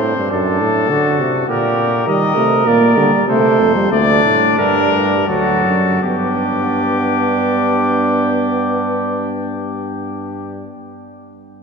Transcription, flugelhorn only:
Already playing: C4
0.31 D4
0.91 F#4
1.48 G4
2.07 A#4
3.28 A4
3.91 D4
5.28 F#4
6.03 D4

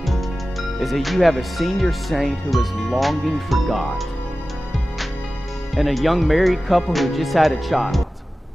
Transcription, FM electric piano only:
0.03 F#3 C#4
0.09 F4 A#4
3.48 F3 C#4
3.53 D#4 B4
6.47 F5
6.94 C#3 C#4 F4 G#5
6.98 B4
7.44 B5
7.90 F#3 C#4
7.95 F4 A#4

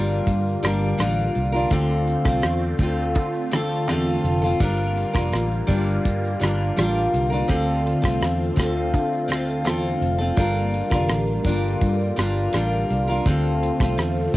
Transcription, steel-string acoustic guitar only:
Already playing: G3 D4 F4 A#4
0.63 G3 D4 F4 A#4
0.98 G3 D4 F4 A#4
1.52 D4 F4 A#4
1.71 D3 C4 F4 A4
2.25 C4 F4 A4
2.80 D3 C4 F4 A4
3.51 D3 C4 F4 A4
3.88 D3 C4 F4 A4
4.42 C4 F4 A4
4.60 G3 D4 F4 A#4
5.13 D4 F4 A#4
5.67 G3 D4 F4 A#4
6.39 G3 D4 F4 A#4
6.76 G3 D4 F4 A#4
7.30 D4 F4 A#4
7.48 D3 C4 F4 A4
8.02 C4 F4 A4
8.56 D3 C4 F4 A4
9.28 D3 C4 F4 A4
9.64 D3 C4 F4 A4
10.18 C4 F4 A4
10.37 G3 D4 F4 A#4
10.90 D4 F4 A#4
11.44 G3 D4 F4
11.48 A#4
12.16 G3 D4 F4 A#4
12.53 G3 D4 F4 A#4
13.08 D4 F4 A#4
13.26 D3 C4 F4 A4
13.80 C4 F4 A4

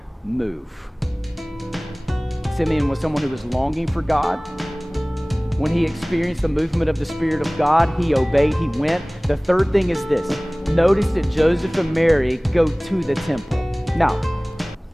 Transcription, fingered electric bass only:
1.02 A1
2.09 B1
2.45 A1
3.53 G1
3.88 A1
4.96 C2
5.31 A1
6.38 G1
6.74 A1
7.80 B1
8.17 A1
9.25 G1
9.60 A1
10.67 C2
11.03 A1
12.10 G1
12.45 A1
13.52 B1
13.88 A1

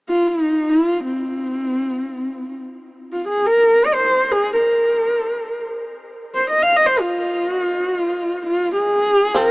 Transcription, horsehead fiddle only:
0.09 F4
0.27 D#4
0.70 F4
1.07 C4
3.12 F4
3.28 G#4
3.47 A#4
3.86 D#5
3.94 C5
4.32 G#4
4.54 A#4
6.35 C5
6.50 D#5
6.63 F5
6.76 D#5
6.86 C5
7.01 F4
7.52 F#4
7.65 F4
7.80 F#4
7.94 F4
8.46 F4
8.75 G#4
9.37 A#4

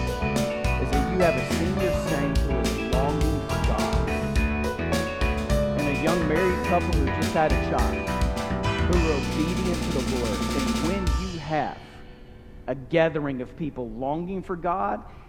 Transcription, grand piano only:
0.07 B4
0.36 D5
0.92 F#5
1.20 E5
1.77 D5
2.06 C#5
4.64 B4
4.92 C#5
5.50 D5
6.07 C#5
6.35 B4

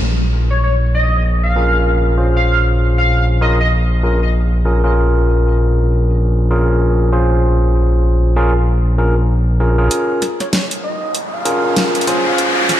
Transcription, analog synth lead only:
0.50 C#5
0.63 C#5
0.94 D#5
1.43 F5
2.36 F5
2.98 F5
3.42 D#5
3.60 D#5
10.40 C#5
10.53 C#5
10.84 D#5
11.33 F5
12.26 F5

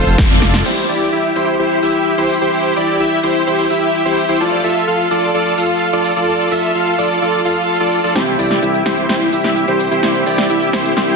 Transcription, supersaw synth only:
0.07 F4 A4 C5
0.19 F4 A4 C5
0.30 F4 A4 D5
0.42 F4 A4 D5
0.65 E4 G4 C5
0.89 E4 G4 D5
1.12 E4 G4 E5
1.36 E4 G4 C5
1.59 E4 G4 C5
1.83 E4 G4 E5
2.18 E4 G4 C5
2.41 E4 G4 C5
2.53 E4 G4 C5
2.76 E4 G4 D5
3.00 E4 G4 E5
3.23 E4 G4 C5
3.47 E4 G4 C5
3.70 E4 G4 E5
4.05 E4 G4 C5
4.29 E4 G4 C5
4.40 F4 A4 D5
4.64 F4 A4 E5
4.87 F4 A4 F5
5.11 F4 A4 D5
5.34 F4 A4 D5
5.58 F4 A4 F5
5.93 F4 A4 D5
6.16 F4 A4 D5
6.28 F4 A4 D5
6.51 F4 A4 E5
6.75 F4 A4 F5
6.98 F4 A4 D5
7.22 F4 A4 D5
7.45 F4 A4 F5
7.80 F4 A4 D5
8.04 F4 A4 D5
8.15 E4 G4 C5
8.39 E4 G4 D5
8.62 E4 G4 E5
8.86 E4 G4 C5
9.09 E4 G4 C5
9.33 E4 G4 E5
9.68 E4 G4 C5
9.91 E4 G4 C5
10.03 E4 G4 C5
10.26 E4 G4 D5
10.50 E4 G4 E5
10.73 E4 G4 C5
10.97 E4 G4 C5

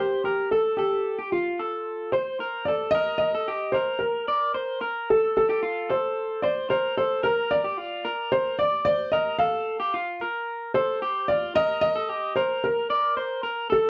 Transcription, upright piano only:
0.00 G4
0.24 G4
0.51 A4
0.77 G4
1.32 F4
2.12 C5
2.65 D5
2.91 D#5
3.18 D#5
3.72 C5
3.99 A#4
5.10 A4
5.37 A4
5.90 C5
6.42 D5
6.70 C5
6.97 C5
7.24 A#4
7.51 D5
8.32 C5
8.59 D5
8.85 D5
9.12 D#5
9.39 F5
10.74 C5
11.28 D5
11.56 D#5
11.81 D#5
12.36 C5
12.64 A#4
13.72 A4

